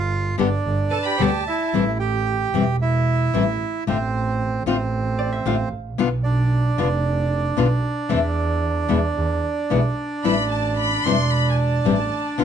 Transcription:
Already playing: G1
0.00 F4 F5
0.38 G1 D3 G3 B3 D4 G4 D5
0.65 G1
0.90 A4 B4 A5
1.04 G4 G5 B5
1.18 D2 D3 G3 B3 G4 D5 A5
1.47 E4 E5
1.73 A1 E3 G3 C4 E4
1.99 G4 G5
2.54 E1 E3 G3 C4 E4
2.82 E4 E5
3.34 A1 E3 G3 C4 E4
3.87 A1 D3 A3 C4 F4 C5
4.66 A1 D3 A3 C4 F4 C5
5.19 D5
5.33 E5
5.46 A1 D3 A3 C4 F4 F5
5.73 A1
5.98 B1 B2 D3 B3 D4 F4
6.24 D4 D5
6.78 F1 B2 D3 B3 D4 F4
7.56 B1 B2 D3 B3 D4 F4
8.09 E2 E3 A3 C4 E4
8.89 E2 B2 E3 G#3 B3 E4
9.17 E2
9.70 B1 B2 E3 G#3 B3 E4
10.24 A1 E3 G3 C4 E4 B5
10.51 A5
10.78 B5
11.05 E1 E3 G3 C4 E4 C6
11.31 B5
11.51 G#5
11.58 A5
11.85 A1 E3 G3 C4 E4
12.38 B1 B2 D3 B3 D4 F4

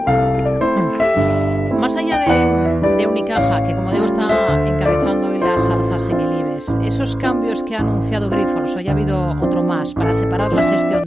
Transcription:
0.07 C2 A4 F5
0.45 D5
0.60 A3 C4 E4 C5
1.00 G4 A4 E5
1.16 G1 G2
1.71 A3 C4 E4
2.12 G5
2.26 E2 E3 D5 F#5
2.30 B4
2.65 E5
2.81 G3 D4 E4 G4 B4 D5
3.36 A1 C#5 F5
3.91 G3 A3 C#4 F4
4.29 A4 C5 E5
4.48 D2
4.85 F4 A4 D5
5.02 C4 D4 F4
5.41 F4 A4 C5
5.56 A1
6.11 C4 D4 F4
6.67 A1
7.23 C4 D4 F4
7.78 A1
8.32 C4 D4 F4
8.87 D2
9.42 F3 C4 D4
9.96 A1
10.03 A4
10.39 C5
10.52 F3 C4 D4
10.58 E5
10.93 D5

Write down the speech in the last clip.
buena noticia. Hmm. Más allá de, Unicaja, que como digo está encabezando hoy las alzas en el IBEX, esos cambios que ha anunciado Grifols, hoy ha habido otro más, para separar la gestión